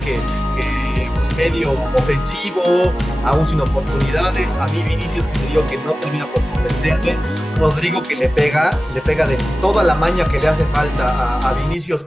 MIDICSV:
0, 0, Header, 1, 6, 480
1, 0, Start_track
1, 0, Tempo, 674157
1, 452, Time_signature, 4, 2, 24, 8
1, 8360, End_track
2, 0, Start_track
2, 0, Title_t, "Hammered dulcimer"
2, 0, Program_c, 0, 15
2, 0, Note_on_c, 0, 71, 90
2, 0, Note_on_c, 0, 75, 95
2, 113, Note_off_c, 0, 75, 0
2, 116, Note_on_c, 0, 75, 99
2, 463, Note_off_c, 0, 75, 0
2, 466, Note_on_c, 0, 75, 92
2, 829, Note_off_c, 0, 71, 0
2, 832, Note_on_c, 0, 71, 92
2, 1076, Note_on_c, 0, 70, 95
2, 1119, Note_off_c, 0, 71, 0
2, 1317, Note_on_c, 0, 68, 102
2, 2159, Note_off_c, 0, 75, 0
2, 2379, Note_off_c, 0, 68, 0
2, 2381, Note_on_c, 0, 68, 96
2, 2760, Note_off_c, 0, 70, 0
2, 2763, Note_on_c, 0, 70, 93
2, 3230, Note_on_c, 0, 73, 92
2, 3948, Note_off_c, 0, 73, 0
2, 3950, Note_on_c, 0, 73, 93
2, 4297, Note_off_c, 0, 73, 0
2, 4300, Note_on_c, 0, 73, 91
2, 4540, Note_off_c, 0, 68, 0
2, 4678, Note_on_c, 0, 71, 95
2, 4720, Note_off_c, 0, 70, 0
2, 4910, Note_off_c, 0, 73, 0
2, 4913, Note_on_c, 0, 73, 94
2, 5147, Note_off_c, 0, 71, 0
2, 5149, Note_on_c, 0, 71, 100
2, 6222, Note_on_c, 0, 70, 96
2, 6264, Note_off_c, 0, 71, 0
2, 6608, Note_on_c, 0, 71, 88
2, 6651, Note_off_c, 0, 70, 0
2, 6728, Note_off_c, 0, 73, 0
2, 7075, Note_on_c, 0, 75, 100
2, 7799, Note_off_c, 0, 75, 0
2, 7801, Note_on_c, 0, 75, 101
2, 8141, Note_off_c, 0, 75, 0
2, 8144, Note_on_c, 0, 75, 91
2, 8360, Note_off_c, 0, 71, 0
2, 8360, Note_off_c, 0, 75, 0
2, 8360, End_track
3, 0, Start_track
3, 0, Title_t, "Violin section"
3, 0, Program_c, 1, 48
3, 0, Note_on_c, 1, 56, 76
3, 0, Note_on_c, 1, 61, 69
3, 0, Note_on_c, 1, 65, 68
3, 0, Note_on_c, 1, 82, 83
3, 424, Note_off_c, 1, 65, 0
3, 459, Note_on_c, 1, 63, 69
3, 2344, Note_off_c, 1, 82, 0
3, 2345, Note_off_c, 1, 61, 0
3, 2367, Note_on_c, 1, 66, 69
3, 2373, Note_on_c, 1, 59, 80
3, 6181, Note_off_c, 1, 66, 0
3, 6184, Note_off_c, 1, 59, 0
3, 6185, Note_off_c, 1, 56, 0
3, 6187, Note_off_c, 1, 63, 0
3, 6218, Note_on_c, 1, 61, 65
3, 6219, Note_on_c, 1, 82, 81
3, 6220, Note_on_c, 1, 56, 74
3, 6221, Note_on_c, 1, 65, 74
3, 8360, Note_off_c, 1, 56, 0
3, 8360, Note_off_c, 1, 61, 0
3, 8360, Note_off_c, 1, 65, 0
3, 8360, Note_off_c, 1, 82, 0
3, 8360, End_track
4, 0, Start_track
4, 0, Title_t, "Tonewheel organ"
4, 0, Program_c, 2, 16
4, 1880, Note_on_c, 2, 58, 72
4, 1888, Note_on_c, 2, 61, 67
4, 1898, Note_on_c, 2, 65, 70
4, 1907, Note_on_c, 2, 68, 81
4, 2354, Note_off_c, 2, 58, 0
4, 2358, Note_off_c, 2, 61, 0
4, 2363, Note_off_c, 2, 65, 0
4, 2367, Note_off_c, 2, 68, 0
4, 3087, Note_on_c, 2, 58, 79
4, 3094, Note_on_c, 2, 59, 71
4, 3101, Note_on_c, 2, 63, 73
4, 3110, Note_on_c, 2, 66, 90
4, 3213, Note_off_c, 2, 58, 0
4, 3217, Note_off_c, 2, 59, 0
4, 3221, Note_off_c, 2, 63, 0
4, 3225, Note_off_c, 2, 66, 0
4, 4997, Note_on_c, 2, 58, 94
4, 5006, Note_on_c, 2, 59, 85
4, 5015, Note_on_c, 2, 63, 85
4, 5023, Note_on_c, 2, 66, 102
4, 5128, Note_off_c, 2, 58, 0
4, 5133, Note_off_c, 2, 59, 0
4, 5137, Note_off_c, 2, 63, 0
4, 5141, Note_off_c, 2, 66, 0
4, 5614, Note_on_c, 2, 58, 89
4, 5625, Note_on_c, 2, 59, 76
4, 5633, Note_on_c, 2, 63, 81
4, 5638, Note_on_c, 2, 66, 96
4, 5715, Note_off_c, 2, 58, 0
4, 5720, Note_off_c, 2, 59, 0
4, 5725, Note_off_c, 2, 63, 0
4, 5727, Note_off_c, 2, 66, 0
4, 6931, Note_on_c, 2, 58, 80
4, 6936, Note_on_c, 2, 61, 79
4, 6943, Note_on_c, 2, 65, 76
4, 6955, Note_on_c, 2, 68, 93
4, 7055, Note_off_c, 2, 58, 0
4, 7058, Note_off_c, 2, 61, 0
4, 7061, Note_off_c, 2, 65, 0
4, 7067, Note_off_c, 2, 68, 0
4, 8360, End_track
5, 0, Start_track
5, 0, Title_t, "Detuned saw bass"
5, 0, Program_c, 3, 39
5, 0, Note_on_c, 3, 32, 94
5, 673, Note_off_c, 3, 32, 0
5, 687, Note_on_c, 3, 34, 102
5, 1309, Note_on_c, 3, 29, 83
5, 1319, Note_off_c, 3, 34, 0
5, 1632, Note_off_c, 3, 29, 0
5, 2127, Note_on_c, 3, 32, 102
5, 2345, Note_off_c, 3, 32, 0
5, 2370, Note_on_c, 3, 32, 101
5, 3236, Note_on_c, 3, 44, 84
5, 3247, Note_off_c, 3, 32, 0
5, 3556, Note_off_c, 3, 44, 0
5, 3578, Note_on_c, 3, 32, 87
5, 4036, Note_off_c, 3, 32, 0
5, 4530, Note_on_c, 3, 32, 106
5, 5147, Note_on_c, 3, 44, 82
5, 5158, Note_off_c, 3, 32, 0
5, 5472, Note_off_c, 3, 44, 0
5, 6447, Note_on_c, 3, 34, 99
5, 7072, Note_on_c, 3, 29, 83
5, 7083, Note_off_c, 3, 34, 0
5, 7394, Note_off_c, 3, 29, 0
5, 7409, Note_on_c, 3, 32, 94
5, 8351, Note_off_c, 3, 32, 0
5, 8360, End_track
6, 0, Start_track
6, 0, Title_t, "Drums"
6, 110, Note_on_c, 9, 38, 38
6, 181, Note_off_c, 9, 38, 0
6, 199, Note_on_c, 9, 51, 70
6, 270, Note_off_c, 9, 51, 0
6, 440, Note_on_c, 9, 51, 84
6, 511, Note_off_c, 9, 51, 0
6, 682, Note_on_c, 9, 51, 77
6, 685, Note_on_c, 9, 36, 100
6, 753, Note_off_c, 9, 51, 0
6, 756, Note_off_c, 9, 36, 0
6, 823, Note_on_c, 9, 36, 91
6, 894, Note_off_c, 9, 36, 0
6, 925, Note_on_c, 9, 51, 88
6, 933, Note_on_c, 9, 38, 115
6, 996, Note_off_c, 9, 51, 0
6, 1004, Note_off_c, 9, 38, 0
6, 1062, Note_on_c, 9, 36, 102
6, 1133, Note_off_c, 9, 36, 0
6, 1167, Note_on_c, 9, 51, 66
6, 1238, Note_off_c, 9, 51, 0
6, 1404, Note_on_c, 9, 51, 76
6, 1412, Note_on_c, 9, 38, 100
6, 1475, Note_off_c, 9, 51, 0
6, 1483, Note_off_c, 9, 38, 0
6, 1648, Note_on_c, 9, 51, 64
6, 1719, Note_off_c, 9, 51, 0
6, 1887, Note_on_c, 9, 51, 86
6, 1958, Note_off_c, 9, 51, 0
6, 2023, Note_on_c, 9, 36, 97
6, 2095, Note_off_c, 9, 36, 0
6, 2131, Note_on_c, 9, 51, 71
6, 2139, Note_on_c, 9, 38, 116
6, 2202, Note_off_c, 9, 51, 0
6, 2210, Note_off_c, 9, 38, 0
6, 2368, Note_on_c, 9, 36, 116
6, 2368, Note_on_c, 9, 51, 85
6, 2439, Note_off_c, 9, 36, 0
6, 2439, Note_off_c, 9, 51, 0
6, 2608, Note_on_c, 9, 36, 101
6, 2608, Note_on_c, 9, 51, 71
6, 2679, Note_off_c, 9, 36, 0
6, 2680, Note_off_c, 9, 51, 0
6, 2756, Note_on_c, 9, 38, 48
6, 2827, Note_off_c, 9, 38, 0
6, 2849, Note_on_c, 9, 51, 91
6, 2857, Note_on_c, 9, 38, 112
6, 2921, Note_off_c, 9, 51, 0
6, 2929, Note_off_c, 9, 38, 0
6, 3092, Note_on_c, 9, 51, 65
6, 3163, Note_off_c, 9, 51, 0
6, 3331, Note_on_c, 9, 51, 85
6, 3402, Note_off_c, 9, 51, 0
6, 3466, Note_on_c, 9, 36, 90
6, 3537, Note_off_c, 9, 36, 0
6, 3567, Note_on_c, 9, 51, 74
6, 3639, Note_off_c, 9, 51, 0
6, 3704, Note_on_c, 9, 36, 85
6, 3775, Note_off_c, 9, 36, 0
6, 3805, Note_on_c, 9, 51, 88
6, 3812, Note_on_c, 9, 38, 113
6, 3876, Note_off_c, 9, 51, 0
6, 3884, Note_off_c, 9, 38, 0
6, 3951, Note_on_c, 9, 38, 39
6, 4022, Note_off_c, 9, 38, 0
6, 4046, Note_on_c, 9, 51, 70
6, 4117, Note_off_c, 9, 51, 0
6, 4287, Note_on_c, 9, 51, 89
6, 4358, Note_off_c, 9, 51, 0
6, 4529, Note_on_c, 9, 36, 106
6, 4530, Note_on_c, 9, 51, 74
6, 4600, Note_off_c, 9, 36, 0
6, 4601, Note_off_c, 9, 51, 0
6, 4665, Note_on_c, 9, 36, 95
6, 4736, Note_off_c, 9, 36, 0
6, 4764, Note_on_c, 9, 51, 91
6, 4772, Note_on_c, 9, 38, 115
6, 4835, Note_off_c, 9, 51, 0
6, 4843, Note_off_c, 9, 38, 0
6, 4903, Note_on_c, 9, 36, 105
6, 4974, Note_off_c, 9, 36, 0
6, 5003, Note_on_c, 9, 51, 64
6, 5074, Note_off_c, 9, 51, 0
6, 5245, Note_on_c, 9, 51, 91
6, 5316, Note_off_c, 9, 51, 0
6, 5385, Note_on_c, 9, 36, 92
6, 5456, Note_off_c, 9, 36, 0
6, 5487, Note_on_c, 9, 51, 75
6, 5558, Note_off_c, 9, 51, 0
6, 5728, Note_on_c, 9, 51, 89
6, 5799, Note_off_c, 9, 51, 0
6, 5865, Note_on_c, 9, 36, 93
6, 5936, Note_off_c, 9, 36, 0
6, 5963, Note_on_c, 9, 51, 65
6, 5970, Note_on_c, 9, 38, 122
6, 6034, Note_off_c, 9, 51, 0
6, 6042, Note_off_c, 9, 38, 0
6, 6208, Note_on_c, 9, 36, 107
6, 6209, Note_on_c, 9, 51, 87
6, 6279, Note_off_c, 9, 36, 0
6, 6281, Note_off_c, 9, 51, 0
6, 6447, Note_on_c, 9, 51, 75
6, 6448, Note_on_c, 9, 36, 100
6, 6518, Note_off_c, 9, 51, 0
6, 6519, Note_off_c, 9, 36, 0
6, 6592, Note_on_c, 9, 38, 47
6, 6663, Note_off_c, 9, 38, 0
6, 6686, Note_on_c, 9, 51, 85
6, 6694, Note_on_c, 9, 38, 115
6, 6757, Note_off_c, 9, 51, 0
6, 6765, Note_off_c, 9, 38, 0
6, 6933, Note_on_c, 9, 51, 68
6, 7004, Note_off_c, 9, 51, 0
6, 7171, Note_on_c, 9, 51, 91
6, 7243, Note_off_c, 9, 51, 0
6, 7306, Note_on_c, 9, 36, 94
6, 7378, Note_off_c, 9, 36, 0
6, 7413, Note_on_c, 9, 51, 73
6, 7485, Note_off_c, 9, 51, 0
6, 7548, Note_on_c, 9, 36, 98
6, 7619, Note_off_c, 9, 36, 0
6, 7651, Note_on_c, 9, 51, 87
6, 7659, Note_on_c, 9, 38, 119
6, 7722, Note_off_c, 9, 51, 0
6, 7730, Note_off_c, 9, 38, 0
6, 7794, Note_on_c, 9, 38, 39
6, 7865, Note_off_c, 9, 38, 0
6, 7888, Note_on_c, 9, 51, 69
6, 7960, Note_off_c, 9, 51, 0
6, 8128, Note_on_c, 9, 51, 92
6, 8200, Note_off_c, 9, 51, 0
6, 8360, End_track
0, 0, End_of_file